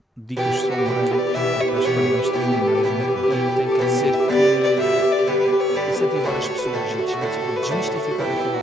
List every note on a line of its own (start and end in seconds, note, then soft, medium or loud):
0.37 0.53 B2 medium
0.37 0.54 E3 medium
0.37 0.55 B3 medium
0.37 0.68 G4 loud
0.37 0.56 G4 medium
0.54 0.62 B2 medium
0.54 0.63 E3 medium
0.54 0.62 B3 soft
0.54 0.61 G4 medium
0.62 0.80 E3 soft
0.62 0.79 B3 soft
0.62 0.77 G4 soft
0.70 0.86 F#4 medium
0.78 0.86 E3 soft
0.78 0.87 B3 soft
0.78 0.86 G4 soft
0.85 1.02 B2 medium
0.85 1.04 E3 medium
0.85 1.05 B3 medium
0.85 1.12 G4 medium
0.85 1.06 G4 medium
1.03 1.12 B2 soft
1.03 1.12 E3 soft
1.03 1.13 B3 soft
1.03 1.10 G4 soft
1.11 1.28 B3 soft
1.11 1.26 G4 soft
1.11 1.20 B4 medium
1.15 1.29 E3 soft
1.15 1.36 D5 medium
1.27 1.35 E3 soft
1.27 1.35 B3 soft
1.27 1.35 G4 soft
1.35 1.52 B2 medium
1.35 1.53 E3 medium
1.35 1.54 B3 medium
1.35 1.55 G4 medium
1.35 1.62 E5 loud
1.53 1.61 B2 medium
1.53 1.62 E3 medium
1.53 1.62 B3 soft
1.53 1.59 G4 medium
1.61 1.78 E3 soft
1.61 1.77 B3 soft
1.61 1.75 G4 soft
1.61 1.70 C#5 medium
1.68 1.87 B4 medium
1.76 1.84 E3 soft
1.76 1.85 B3 soft
1.76 1.84 G4 soft
1.84 2.01 B2 medium
1.84 2.02 E3 medium
1.84 2.03 B3 medium
1.84 2.04 G4 medium
1.84 2.20 C#5 medium
2.02 2.10 B2 soft
2.02 2.11 E3 medium
2.02 2.11 B3 soft
2.02 2.08 G4 soft
2.10 2.27 E3 soft
2.10 2.26 B3 soft
2.10 2.24 G4 soft
2.18 2.33 B4 medium
2.25 2.33 E3 soft
2.25 2.34 B3 soft
2.25 2.33 G4 soft
2.33 2.50 B2 medium
2.33 2.51 E3 medium
2.33 2.52 B3 medium
2.33 2.69 G4 medium
2.33 2.53 G4 medium
2.52 2.59 B2 medium
2.52 2.60 E3 medium
2.52 2.60 B3 medium
2.52 2.58 G4 medium
2.60 2.76 E3 soft
2.60 2.75 B3 soft
2.60 2.74 G4 soft
2.67 2.83 A4 medium
2.75 2.83 E3 soft
2.75 2.83 B3 medium
2.75 2.82 G4 soft
2.81 2.99 B2 medium
2.81 3.00 E3 medium
2.81 3.02 B3 medium
2.81 3.14 G4 medium
2.85 3.02 G4 medium
3.00 3.08 B2 medium
3.00 3.09 E3 soft
3.00 3.08 B3 medium
3.00 3.07 G4 medium
3.08 3.25 E3 soft
3.08 3.24 B3 soft
3.08 3.22 G4 soft
3.15 3.30 B4 medium
3.23 3.30 E3 soft
3.23 3.31 B3 soft
3.23 3.31 G4 soft
3.31 3.47 B2 medium
3.31 3.49 E3 medium
3.31 3.50 B3 medium
3.31 3.62 G4 medium
3.31 3.50 G4 medium
3.48 3.56 B2 soft
3.48 3.57 E3 soft
3.48 3.57 B3 medium
3.48 3.55 G4 soft
3.56 3.73 E3 soft
3.56 3.72 B3 soft
3.56 3.70 G4 soft
3.65 3.82 A4 medium
3.71 3.79 E3 soft
3.71 3.80 B3 soft
3.71 3.80 G4 medium
3.79 3.96 B2 medium
3.79 3.97 E3 medium
3.79 3.98 B3 medium
3.79 4.15 G4 medium
3.79 3.99 G4 medium
3.97 4.05 B2 medium
3.97 4.06 E3 soft
3.97 4.05 B3 soft
3.97 4.03 G4 soft
4.04 4.22 E3 soft
4.04 4.21 B3 soft
4.04 4.19 G4 medium
4.14 4.29 E5 medium
4.20 4.28 E3 soft
4.20 4.28 B3 soft
4.20 4.28 G4 soft
4.28 4.45 G2 medium
4.28 4.46 D3 medium
4.28 4.47 B3 medium
4.28 4.48 G4 medium
4.28 4.60 D5 loud
4.46 4.54 G2 soft
4.46 4.55 D3 medium
4.46 4.54 B3 medium
4.46 4.52 G4 medium
4.53 4.71 D3 soft
4.53 4.70 B3 soft
4.53 4.68 G4 soft
4.63 4.77 D5 medium
4.69 4.77 D3 soft
4.69 4.78 B3 soft
4.69 4.77 G4 soft
4.77 4.93 G2 medium
4.77 4.95 D3 medium
4.77 4.96 B3 medium
4.77 4.97 G4 medium
4.77 5.13 E5 medium
4.95 5.03 G2 medium
4.95 5.04 D3 medium
4.95 5.03 B3 medium
4.95 5.01 G4 medium
5.02 5.20 D3 soft
5.02 5.19 B3 soft
5.02 5.17 G4 medium
5.12 5.29 D5 medium
5.19 5.26 D3 soft
5.19 5.27 B3 soft
5.19 5.26 G4 medium
5.27 5.43 G2 medium
5.27 5.44 D3 medium
5.27 5.45 B3 medium
5.27 5.46 G4 medium
5.27 5.38 B4 medium
5.39 5.50 B4 medium
5.44 5.52 G2 soft
5.44 5.53 D3 soft
5.44 5.53 B3 medium
5.44 5.51 G4 medium
5.50 5.68 B3 soft
5.50 5.66 G4 soft
5.50 5.62 B4 medium
5.56 5.69 D3 soft
5.60 5.78 C#5 medium
5.67 5.74 D3 soft
5.67 5.75 B3 soft
5.67 5.75 G4 soft
5.75 5.91 G2 medium
5.75 5.93 D3 medium
5.75 5.94 B3 medium
5.75 5.94 G4 medium
5.75 5.95 D5 medium
5.92 6.01 G2 soft
5.92 6.01 D3 medium
5.92 6.01 B3 medium
5.92 5.99 G4 medium
5.92 6.09 B4 medium
6.00 6.18 D3 soft
6.00 6.16 B3 soft
6.00 6.15 G4 soft
6.10 6.26 B4 medium
6.16 6.24 D3 soft
6.16 6.25 B3 soft
6.16 6.24 G4 soft
6.24 6.41 A2 medium
6.24 6.43 D3 medium
6.24 6.43 A3 medium
6.24 6.44 F#4 medium
6.24 6.45 A4 medium
6.42 6.50 A2 medium
6.42 6.51 D3 medium
6.42 6.50 A3 medium
6.42 6.48 F#4 medium
6.42 6.60 C#5 medium
6.49 6.67 D3 soft
6.49 6.66 A3 soft
6.49 6.64 F#4 soft
6.58 6.75 B4 medium
6.65 6.72 D3 soft
6.65 6.73 A3 soft
6.65 6.73 F#4 soft
6.73 6.89 A2 medium
6.73 6.91 D3 medium
6.73 6.92 A3 medium
6.73 6.93 F#4 medium
6.73 7.07 A4 medium
6.90 6.99 A2 soft
6.90 6.99 D3 medium
6.90 6.99 A3 soft
6.90 6.97 F#4 medium
6.98 7.16 D3 soft
6.98 7.14 A3 soft
6.98 7.12 F#4 soft
7.08 7.24 F#4 medium
7.13 7.21 D3 soft
7.13 7.22 A3 soft
7.13 7.22 F#4 medium
7.21 7.38 A2 medium
7.21 7.40 D3 medium
7.21 7.41 A3 medium
7.21 7.41 F#4 medium
7.21 7.58 A4 medium
7.39 7.48 A2 soft
7.39 7.48 D3 soft
7.39 7.48 A3 soft
7.39 7.46 F#4 soft
7.48 7.65 D3 soft
7.48 7.63 A3 soft
7.48 7.61 F#4 soft
7.56 7.73 B4 medium
7.63 7.70 D3 soft
7.63 7.70 A3 soft
7.63 7.71 F#4 soft
7.70 7.87 A2 medium
7.70 7.88 D3 medium
7.70 7.89 A3 medium
7.70 7.90 F#4 medium
7.70 8.03 A4 medium
7.88 7.96 A2 medium
7.88 7.97 D3 soft
7.88 7.96 A3 soft
7.88 7.94 F#4 soft
7.95 8.13 D3 soft
7.95 8.12 A3 soft
7.95 8.10 F#4 soft
8.04 8.19 A4 medium
8.11 8.19 D3 soft
8.11 8.20 A3 soft
8.11 8.19 F#4 soft
8.18 8.35 G2 medium
8.18 8.36 E3 medium
8.18 8.37 B3 medium
8.18 8.38 E4 medium
8.18 8.55 G4 medium
8.36 8.45 G2 medium
8.36 8.45 E3 medium
8.36 8.45 B3 medium
8.36 8.43 E4 medium
8.45 8.61 E3 soft
8.45 8.60 B3 soft
8.45 8.58 E4 soft
8.54 8.61 F#4 medium